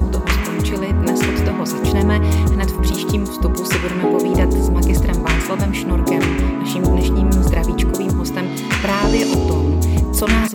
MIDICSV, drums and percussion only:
0, 0, Header, 1, 2, 480
1, 0, Start_track
1, 0, Key_signature, 4, "major"
1, 0, Tempo, 625000
1, 1415, Time_signature, 4, 2, 24, 8
1, 8047, End_track
2, 0, Start_track
2, 0, Title_t, "Drums"
2, 104, Note_on_c, 9, 69, 29
2, 181, Note_off_c, 9, 69, 0
2, 218, Note_on_c, 9, 39, 67
2, 294, Note_off_c, 9, 39, 0
2, 344, Note_on_c, 9, 69, 60
2, 420, Note_off_c, 9, 69, 0
2, 456, Note_on_c, 9, 36, 97
2, 457, Note_on_c, 9, 69, 49
2, 532, Note_off_c, 9, 36, 0
2, 534, Note_off_c, 9, 69, 0
2, 583, Note_on_c, 9, 69, 29
2, 659, Note_off_c, 9, 69, 0
2, 823, Note_on_c, 9, 69, 60
2, 899, Note_off_c, 9, 69, 0
2, 935, Note_on_c, 9, 36, 94
2, 936, Note_on_c, 9, 39, 66
2, 937, Note_on_c, 9, 69, 48
2, 1012, Note_off_c, 9, 36, 0
2, 1013, Note_off_c, 9, 39, 0
2, 1014, Note_off_c, 9, 69, 0
2, 1063, Note_on_c, 9, 69, 30
2, 1139, Note_off_c, 9, 69, 0
2, 1302, Note_on_c, 9, 69, 65
2, 1378, Note_off_c, 9, 69, 0
2, 1414, Note_on_c, 9, 36, 94
2, 1417, Note_on_c, 9, 69, 49
2, 1491, Note_off_c, 9, 36, 0
2, 1494, Note_off_c, 9, 69, 0
2, 1542, Note_on_c, 9, 69, 27
2, 1619, Note_off_c, 9, 69, 0
2, 1780, Note_on_c, 9, 69, 57
2, 1857, Note_off_c, 9, 69, 0
2, 1895, Note_on_c, 9, 36, 91
2, 1895, Note_on_c, 9, 69, 45
2, 1972, Note_off_c, 9, 36, 0
2, 1972, Note_off_c, 9, 69, 0
2, 2021, Note_on_c, 9, 69, 30
2, 2097, Note_off_c, 9, 69, 0
2, 2259, Note_on_c, 9, 69, 62
2, 2336, Note_off_c, 9, 69, 0
2, 2375, Note_on_c, 9, 36, 98
2, 2375, Note_on_c, 9, 69, 47
2, 2452, Note_off_c, 9, 36, 0
2, 2452, Note_off_c, 9, 69, 0
2, 2500, Note_on_c, 9, 69, 28
2, 2577, Note_off_c, 9, 69, 0
2, 2741, Note_on_c, 9, 69, 59
2, 2818, Note_off_c, 9, 69, 0
2, 2855, Note_on_c, 9, 36, 89
2, 2856, Note_on_c, 9, 39, 65
2, 2857, Note_on_c, 9, 69, 46
2, 2932, Note_off_c, 9, 36, 0
2, 2933, Note_off_c, 9, 39, 0
2, 2933, Note_off_c, 9, 69, 0
2, 2983, Note_on_c, 9, 69, 28
2, 3059, Note_off_c, 9, 69, 0
2, 3222, Note_on_c, 9, 69, 59
2, 3299, Note_off_c, 9, 69, 0
2, 3336, Note_on_c, 9, 36, 93
2, 3338, Note_on_c, 9, 69, 48
2, 3413, Note_off_c, 9, 36, 0
2, 3415, Note_off_c, 9, 69, 0
2, 3464, Note_on_c, 9, 69, 28
2, 3541, Note_off_c, 9, 69, 0
2, 3704, Note_on_c, 9, 69, 56
2, 3781, Note_off_c, 9, 69, 0
2, 3816, Note_on_c, 9, 36, 96
2, 3818, Note_on_c, 9, 69, 50
2, 3893, Note_off_c, 9, 36, 0
2, 3895, Note_off_c, 9, 69, 0
2, 3943, Note_on_c, 9, 69, 29
2, 4020, Note_off_c, 9, 69, 0
2, 4057, Note_on_c, 9, 39, 65
2, 4134, Note_off_c, 9, 39, 0
2, 4183, Note_on_c, 9, 69, 62
2, 4259, Note_off_c, 9, 69, 0
2, 4296, Note_on_c, 9, 36, 90
2, 4297, Note_on_c, 9, 69, 48
2, 4373, Note_off_c, 9, 36, 0
2, 4374, Note_off_c, 9, 69, 0
2, 4422, Note_on_c, 9, 69, 29
2, 4499, Note_off_c, 9, 69, 0
2, 4662, Note_on_c, 9, 69, 61
2, 4738, Note_off_c, 9, 69, 0
2, 4776, Note_on_c, 9, 36, 95
2, 4776, Note_on_c, 9, 39, 63
2, 4777, Note_on_c, 9, 69, 46
2, 4853, Note_off_c, 9, 36, 0
2, 4853, Note_off_c, 9, 39, 0
2, 4854, Note_off_c, 9, 69, 0
2, 4902, Note_on_c, 9, 69, 28
2, 4979, Note_off_c, 9, 69, 0
2, 5142, Note_on_c, 9, 69, 57
2, 5219, Note_off_c, 9, 69, 0
2, 5256, Note_on_c, 9, 36, 99
2, 5257, Note_on_c, 9, 69, 52
2, 5333, Note_off_c, 9, 36, 0
2, 5334, Note_off_c, 9, 69, 0
2, 5382, Note_on_c, 9, 69, 29
2, 5459, Note_off_c, 9, 69, 0
2, 5622, Note_on_c, 9, 69, 60
2, 5699, Note_off_c, 9, 69, 0
2, 5736, Note_on_c, 9, 36, 103
2, 5737, Note_on_c, 9, 69, 47
2, 5813, Note_off_c, 9, 36, 0
2, 5814, Note_off_c, 9, 69, 0
2, 5863, Note_on_c, 9, 69, 31
2, 5939, Note_off_c, 9, 69, 0
2, 6101, Note_on_c, 9, 69, 64
2, 6178, Note_off_c, 9, 69, 0
2, 6215, Note_on_c, 9, 69, 44
2, 6216, Note_on_c, 9, 36, 102
2, 6292, Note_off_c, 9, 36, 0
2, 6292, Note_off_c, 9, 69, 0
2, 6342, Note_on_c, 9, 69, 30
2, 6419, Note_off_c, 9, 69, 0
2, 6582, Note_on_c, 9, 69, 55
2, 6659, Note_off_c, 9, 69, 0
2, 6696, Note_on_c, 9, 36, 94
2, 6696, Note_on_c, 9, 39, 74
2, 6697, Note_on_c, 9, 69, 47
2, 6773, Note_off_c, 9, 36, 0
2, 6773, Note_off_c, 9, 39, 0
2, 6773, Note_off_c, 9, 69, 0
2, 6822, Note_on_c, 9, 69, 30
2, 6899, Note_off_c, 9, 69, 0
2, 7062, Note_on_c, 9, 69, 57
2, 7139, Note_off_c, 9, 69, 0
2, 7176, Note_on_c, 9, 36, 96
2, 7177, Note_on_c, 9, 69, 52
2, 7253, Note_off_c, 9, 36, 0
2, 7253, Note_off_c, 9, 69, 0
2, 7303, Note_on_c, 9, 69, 29
2, 7380, Note_off_c, 9, 69, 0
2, 7542, Note_on_c, 9, 69, 61
2, 7619, Note_off_c, 9, 69, 0
2, 7656, Note_on_c, 9, 36, 100
2, 7658, Note_on_c, 9, 69, 51
2, 7733, Note_off_c, 9, 36, 0
2, 7735, Note_off_c, 9, 69, 0
2, 7783, Note_on_c, 9, 69, 32
2, 7859, Note_off_c, 9, 69, 0
2, 7897, Note_on_c, 9, 39, 75
2, 7974, Note_off_c, 9, 39, 0
2, 8023, Note_on_c, 9, 69, 64
2, 8047, Note_off_c, 9, 69, 0
2, 8047, End_track
0, 0, End_of_file